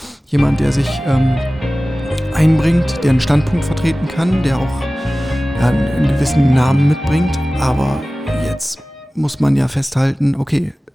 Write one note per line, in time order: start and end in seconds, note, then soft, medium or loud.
0.37 0.69 G#1 medium
0.37 0.63 G#2 medium
0.37 0.63 D#3 medium
0.37 0.63 G3 medium
0.37 0.63 C4 medium
0.37 0.62 D#4 medium
0.37 0.63 G4 medium
0.63 0.87 G3 soft
0.63 0.87 C4 medium
0.63 0.88 C4 medium
0.63 0.87 D#4 medium
0.63 0.88 G#4 medium
0.75 0.96 A#1 medium
0.87 1.12 G#2 medium
0.87 1.12 D#3 medium
0.87 1.12 G3 medium
0.87 1.12 C4 medium
0.87 1.13 C4 medium
0.87 1.11 D#4 medium
0.87 1.12 G4 medium
0.87 1.33 F5 medium
1.12 1.33 G#1 medium
1.12 1.36 G3 soft
1.12 1.36 C4 soft
1.12 1.37 C4 medium
1.12 1.37 D#4 soft
1.12 1.36 G#4 medium
1.36 1.57 C2 medium
1.36 1.61 D#3 medium
1.36 1.61 G3 soft
1.36 1.60 C4 medium
1.36 1.62 C4 medium
1.36 1.59 D#4 medium
1.36 1.61 G#4 medium
1.36 1.44 D#5 medium
1.60 2.03 A#1 medium
1.60 1.85 G3 soft
1.60 1.86 C4 soft
1.60 2.08 C#4 medium
1.60 1.85 D#4 medium
1.60 2.08 A#4 medium
1.60 2.11 C5 medium
1.86 2.10 G#2 medium
1.86 2.10 D#3 medium
1.86 2.10 G3 medium
1.86 2.10 C4 medium
1.86 2.09 D#4 medium
2.10 2.31 G1 medium
2.10 2.35 G3 soft
2.10 2.35 C4 soft
2.10 2.35 D#4 soft
2.10 2.35 D#4 medium
2.10 2.35 C5 medium
2.10 3.06 C5 medium
2.35 2.66 G#1 loud
2.35 2.60 G#2 medium
2.35 2.60 D#3 medium
2.35 2.60 G3 medium
2.35 2.60 C4 medium
2.35 2.59 C4 medium
2.35 2.58 D#4 medium
2.35 2.59 G4 medium
2.59 2.84 G3 soft
2.59 2.84 C4 soft
2.59 2.84 C4 medium
2.59 2.84 D#4 medium
2.59 2.84 G#4 medium
2.71 2.92 C2 medium
2.84 3.09 G#2 medium
2.84 3.09 D#3 medium
2.84 3.09 G3 medium
2.84 3.08 C4 medium
2.84 3.09 C4 loud
2.84 3.08 D#4 medium
2.84 3.08 G4 medium
3.08 3.29 G#1 medium
3.08 3.33 G3 soft
3.08 3.33 C4 medium
3.08 3.33 D#4 medium
3.08 3.32 G#4 medium
3.33 3.55 G#1 medium
3.33 3.58 D#3 medium
3.33 3.58 G3 medium
3.33 3.58 C4 soft
3.33 3.58 C4 medium
3.33 3.57 D#4 medium
3.33 3.57 G#4 medium
3.57 3.99 G1 medium
3.57 3.81 G3 soft
3.57 3.82 C4 medium
3.57 4.04 C#4 medium
3.57 3.82 D#4 medium
3.57 4.04 A#4 medium
3.82 4.07 G#2 medium
3.82 4.07 D#3 medium
3.82 4.07 G3 medium
3.82 4.07 C4 medium
3.82 4.05 D#4 medium
4.07 4.32 G3 soft
4.07 4.32 C4 medium
4.07 4.32 C4 soft
4.07 4.32 D#4 medium
4.07 4.31 G#4 medium
4.30 4.68 A#1 loud
4.30 4.56 A#2 medium
4.30 4.57 F3 medium
4.30 4.57 G#3 medium
4.30 4.57 C#4 medium
4.30 4.56 C#4 medium
4.30 4.55 F4 medium
4.30 4.56 G#4 medium
4.56 4.81 G#3 soft
4.56 4.82 C#4 medium
4.56 4.81 C#4 soft
4.56 4.81 F4 medium
4.56 4.81 A#4 medium
4.68 4.89 C2 medium
4.81 5.06 A#2 medium
4.81 5.06 F3 medium
4.81 5.06 G#3 medium
4.81 5.06 A#3 medium
4.81 5.05 C#4 medium
4.81 5.04 F4 medium
4.81 5.06 G4 medium
4.81 5.28 C#5 medium
5.05 5.26 A#1 medium
5.05 5.29 G#3 soft
5.05 5.31 C4 medium
5.05 5.29 C#4 soft
5.05 5.30 F4 soft
5.05 5.29 G#4 medium
5.29 5.51 C2 medium
5.29 5.54 F3 medium
5.29 5.55 G#3 medium
5.29 5.54 C#4 medium
5.29 5.55 C#4 medium
5.29 5.53 F4 medium
5.29 5.55 G#4 medium
5.29 6.25 C#5 medium
5.54 5.97 A#1 medium
5.54 5.79 G#3 soft
5.54 5.79 C#4 soft
5.54 6.02 C#4 medium
5.54 5.79 F4 soft
5.54 6.02 A#4 medium
5.79 6.04 A#2 medium
5.79 6.04 F3 medium
5.79 6.05 G#3 medium
5.79 6.04 C#4 medium
5.79 6.03 F4 medium
6.04 6.26 C#2 medium
6.04 6.29 G#3 soft
6.04 6.28 C#4 medium
6.04 6.30 D#4 medium
6.04 6.29 F4 medium
6.04 6.29 C5 medium
6.27 6.61 D#2 loud
6.27 6.54 D#3 medium
6.27 6.54 A#3 medium
6.27 6.55 A#3 medium
6.27 6.53 C#4 medium
6.27 6.52 G4 medium
6.27 6.54 G4 medium
6.27 6.54 F5 medium
6.53 6.78 A#3 soft
6.53 6.79 C4 medium
6.53 6.78 C#4 soft
6.53 6.78 G4 soft
6.53 6.78 G#4 medium
6.53 7.98 G5 medium
6.67 6.88 G2 medium
6.78 7.03 D#3 medium
6.78 7.03 A#3 medium
6.78 7.04 A#3 medium
6.78 7.03 C#4 medium
6.78 7.03 G4 medium
6.78 7.02 G4 medium
7.03 7.25 D#2 medium
7.03 7.27 A#3 soft
7.03 7.28 C#4 soft
7.03 7.28 C#4 medium
7.03 7.28 G4 soft
7.03 7.27 A#4 medium
7.28 7.50 D#2 medium
7.28 7.53 D#3 medium
7.28 7.53 A#3 medium
7.28 7.53 C#4 medium
7.28 7.52 G4 medium
7.28 7.53 A#4 medium
7.53 7.95 C#2 medium
7.53 7.77 A#3 soft
7.53 7.77 C#4 medium
7.53 8.00 D#4 medium
7.53 7.77 G4 medium
7.53 8.00 C5 medium
7.78 8.03 D#3 medium
7.78 8.03 A#3 medium
7.78 8.03 C#4 medium
7.78 8.01 G4 medium
8.02 8.27 A#3 soft
8.02 8.27 C#4 medium
8.02 8.27 C#4 soft
8.02 8.28 G4 medium
8.02 8.28 A#4 medium
8.26 8.51 G#1 medium
8.26 8.47 G#2 medium
8.26 8.47 D#3 medium
8.26 8.47 G3 medium
8.26 8.51 C4 medium
8.26 8.48 C4 medium
8.26 8.48 D#4 medium
8.26 8.51 D#5 medium